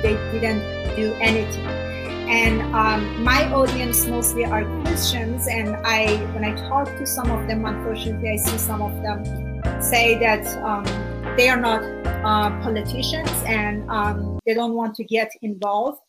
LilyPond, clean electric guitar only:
\new Staff \with { instrumentName = "Clean electric guitar" } { \clef bass \time 12/8 \key f \mixolydian \tempo 4. = 50 <f, ees a c'>8 r4 <ees a c'>8 <f, ees a c'>8 r8 <c g bes e'>8 <g bes e'>8 r8 <g bes e'>8 r4 | <f, ees a c'>8 r4 <ees a c'>8 <f, ees a c'>8 r8 <f, ees a c'>8 <ees a c'>8 r8 <ees a c'>8 r4 | <bes, f aes d'>8 r4 <f aes d'>8 <bes, f aes d'>8 r8 <bes, f aes d'>8 <f aes d'>8 r8 <f aes d'>8 r4 | }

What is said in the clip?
They didn't do anything. And um, my audience mostly are Christians. And I, when I talk to some of them, unfortunately, I see some of them say that um, they are not uh, politicians and um, they don't want to get involved.